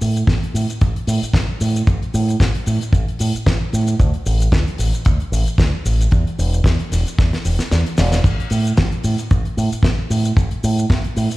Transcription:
0.01 A2, open hi-hat, shaker
0.16 closed hi-hat, shaker
0.27 A1, kick, snare, closed hi-hat, shaker
0.43 closed hi-hat
0.54 A2, open hi-hat, shaker
0.70 closed hi-hat, shaker
0.81 A1, kick, closed hi-hat, shaker
0.96 closed hi-hat
1.07 A2, open hi-hat, shaker
1.22 muted fingered electric bass stroke, closed hi-hat, shaker
1.34 A1, kick, snare, closed hi-hat, shaker
1.60 A2, open hi-hat, shaker
1.76 closed hi-hat, shaker
1.87 A1, kick, closed hi-hat, shaker
2.02 closed hi-hat
2.14 A2, open hi-hat, shaker
2.28 closed hi-hat, shaker
2.40 A1, kick, snare, closed hi-hat, shaker
2.55 closed hi-hat
2.66 A2, open hi-hat, shaker
2.81 closed hi-hat, shaker
2.92 A1, kick, closed hi-hat, shaker
3.08 closed hi-hat
3.19 A2, open hi-hat, shaker
3.34 muted fingered electric bass stroke, closed hi-hat, shaker
3.46 A1, kick, snare, closed hi-hat, shaker
3.73 A2, open hi-hat, shaker
3.87 closed hi-hat, shaker
3.99 D2, kick, closed hi-hat, shaker
4.14 closed hi-hat
4.26 A1, open hi-hat, shaker
4.40 closed hi-hat, shaker
4.52 D2, kick, snare, closed hi-hat, shaker
4.67 closed hi-hat
4.78 A1, open hi-hat, shaker
4.93 closed hi-hat, shaker
5.05 D2, kick, closed hi-hat, shaker
5.20 closed hi-hat
5.32 A1, open hi-hat, shaker
5.46 closed hi-hat, shaker
5.58 D2, kick, snare, closed hi-hat, shaker
5.85 A1, open hi-hat, shaker
6.01 closed hi-hat, shaker
6.11 E2, kick, closed hi-hat, shaker
6.27 closed hi-hat
6.38 E1, open hi-hat, shaker
6.53 closed hi-hat, shaker
6.64 E2, kick, snare, closed hi-hat, shaker
6.79 closed hi-hat
6.92 E1, snare, open hi-hat, shaker
7.07 closed hi-hat, shaker
7.18 E2, kick, snare, closed hi-hat, shaker
7.33 snare, closed hi-hat
7.45 E1, open hi-hat, shaker
7.59 muted fingered electric bass stroke, snare, closed hi-hat, shaker
7.71 E2, snare, closed hi-hat, shaker
7.86 closed hi-hat
7.98 E1, snare, open hi-hat, shaker
8.12 snare, closed hi-hat, shaker
8.24 A1, kick, closed hi-hat, crash, shaker
8.40 closed hi-hat
8.50 A2, open hi-hat, shaker
8.65 closed hi-hat, shaker
8.77 A1, kick, snare, closed hi-hat, shaker
8.92 closed hi-hat
9.04 A2, open hi-hat, shaker
9.18 closed hi-hat, shaker
9.31 A1, kick, closed hi-hat, shaker
9.45 closed hi-hat
9.57 A2, open hi-hat, shaker
9.72 muted fingered electric bass stroke, closed hi-hat, shaker
9.83 A1, kick, snare, closed hi-hat, shaker
10.10 A2, open hi-hat, shaker
10.25 closed hi-hat, shaker
10.37 A1, kick, closed hi-hat, shaker
10.51 closed hi-hat
10.64 A2, open hi-hat, shaker
10.78 closed hi-hat, shaker
10.90 A1, kick, snare, closed hi-hat, shaker
11.04 closed hi-hat
11.16 A2, open hi-hat, shaker
11.31 closed hi-hat, shaker

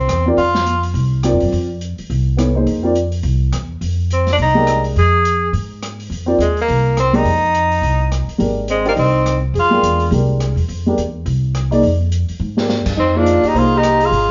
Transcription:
Already playing: C4
0.08 E2, cross-stick, closed hi-hat
0.26 C4 F4 A#4 D5
0.37 F2 F4, open hi-hat
0.55 snare
0.66 closed hi-hat
0.83 open hi-hat
0.94 C2, open hi-hat
1.23 C4 F4 A#4 D5, cross-stick, closed hi-hat
1.33 F2
1.40 F#2, open hi-hat
1.52 F2, open hi-hat
1.81 closed hi-hat
1.98 muted upright bass stroke, open hi-hat
2.10 C2, open hi-hat
2.37 B3 E4 A4 C#5, cross-stick, closed hi-hat
2.55 A#3 D#4 G#4 C5
2.66 F2, open hi-hat
2.83 C4 F4 A#4 D5
2.95 closed hi-hat
3.12 open hi-hat
3.23 C2, open hi-hat
3.53 E2, cross-stick, closed hi-hat
3.81 F2, open hi-hat
4.10 C4, closed hi-hat
4.27 snare, open hi-hat
4.33 D4
4.38 C2, open hi-hat
4.42 D#4
4.55 G#3 D4 G4 A#4
4.67 cross-stick, closed hi-hat
4.84 open hi-hat
4.96 F2 G#4, open hi-hat
5.25 closed hi-hat
5.53 G#2, open hi-hat
5.83 cross-stick, closed hi-hat
6.00 open hi-hat
6.10 F2, open hi-hat
6.26 C4 F4 A#4 D5
6.38 D#2 G#3, closed hi-hat
6.57 open hi-hat
6.61 A#3
6.68 C2, open hi-hat
6.97 C4, cross-stick, closed hi-hat
7.13 G#3 D4 D#4 G4 A#4, open hi-hat
7.24 F2, open hi-hat
7.54 closed hi-hat
7.72 open hi-hat
7.82 C2, open hi-hat
8.12 cross-stick, closed hi-hat
8.28 muted upright bass stroke, open hi-hat
8.38 G#1 G#3 D4 G4 A#4, open hi-hat
8.68 G#3 C4, closed hi-hat
8.85 A#3 D4 G4 C5 D#5, open hi-hat
8.95 C2 C4 D#4, open hi-hat
9.26 cross-stick, closed hi-hat
9.54 F2 G#4, open hi-hat
9.59 F4
9.71 G#3 D4 A#4 G5
9.82 E2, closed hi-hat
10.00 open hi-hat
10.11 C2 G#3 D4 G4 A#4, open hi-hat
10.40 cross-stick, closed hi-hat
10.56 E2, open hi-hat
10.68 F2, open hi-hat
10.86 G#3 D4 G4 A#4
10.97 E2, closed hi-hat
11.26 C2, open hi-hat
11.55 cross-stick, closed hi-hat
11.71 A#3 D#4 G#4 D5, open hi-hat
11.83 F2, open hi-hat
12.12 closed hi-hat
12.29 muted upright bass stroke, open hi-hat
12.40 G#2
12.57 G#3 D4 G4 A#4, snare
12.69 snare
12.85 G2, kick, crash
12.96 F2 C4 D#4
13.14 A#3 D#4 F4 G#4 C5
13.18 D4
13.26 closed hi-hat
13.43 G4, muted upright bass stroke, open hi-hat
13.48 D#4
13.53 C2 A#3 D#4 G#4 C5, open hi-hat
13.58 F4
13.75 D#4 G4
13.83 cross-stick, closed hi-hat
14.00 G#4, open hi-hat
14.05 F4
14.11 G#1, open hi-hat

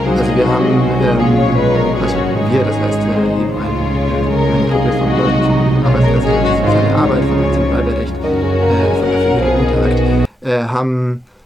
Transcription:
Already playing: C3 G#3 F#4
0.00 C2 D#4 C5 D#5 F5
0.04 C2 F#3 F#4 G#4
0.23 G#3 G#4 D#5
0.42 F#3 F#4 C5 D#5
0.61 G#3 G#4 D#5
0.81 F#3 F#4 C5 G#5
1.00 B2 G#3 G#4 D#5
1.06 C#4
1.11 F4
1.15 B1 G#3 G#4 C#5
1.19 B2 F3 C#4 F4 F5
1.38 C#5
1.56 G#3 F4 B4 C#5 D#5
1.75 A#2 A#4
1.83 C#4
1.87 F#4
1.92 A#2 C#5
1.96 A#1 F#3 C#4 F#4 G#4 C#5
2.15 G#2 F#4
2.27 D#4
2.31 G#1 G#2 G#4 D#5
2.35 D#3 G#3 D#4 C#5
2.96 G#2
3.01 C4
3.05 D#4
3.10 G#4
3.14 G#3 C4 D#4 G#4 C5
3.36 C#3
3.41 G#3
3.45 C#4
3.50 G#4
3.54 C#2 C#3 G#3 C#4 F4 G#4 C#5
3.93 C#5
4.32 A#4 C#5
4.52 C3
4.56 G#3
4.61 D#4
4.65 G#4
4.69 C2 C3 F#3 D#4 G#4 D#5 F5
5.08 F#4 D#5
5.46 D#4
5.67 B2
5.71 G#3
5.76 C#4
5.80 G#4
5.84 B1 B2 G#3 C#4 F4 G#4 C#5
6.03 A#2 A#4
6.10 A#3
6.14 C#4
6.19 F#4
6.23 A#1 A#2 F#3 C#4 F#4 G#4 D#5
6.44 G#2 F#4
6.49 C4
6.53 D#4
6.58 G#4
6.62 G#1 G#2 D#3 G#3 C4 D#4 F4 C5
6.84 C#3
6.89 C#4
6.93 D#4 F4
6.98 G#4
7.02 C#2 C#3 F3 C#4 D#4 F4 C#5
7.43 C#4
8.05 F#2
8.10 C#4
8.14 F#4
8.19 F#2 A#4
8.23 F#1 D#3 C#4 F#4 A#4 D#5
8.43 C#3 C#5
8.62 A#3 A#5
8.82 G#3 G#5
9.01 F#3 A#4 F#5
9.23 B2
9.28 G#3
9.32 F#4
9.36 B4
9.40 B1 B2 F3 B3 G#4 F5
9.60 D#3 D#5
9.81 F#4
10.18 F#4

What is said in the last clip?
Also wir haben, ähm, also wir, das heißt äh, eben ein, äh, eine Gruppe von Leuten vom Arbeitskreis Kritische Soziale Arbeit, von Aktion Bleiberecht, äh, von Africa Europe Interact, äh, haben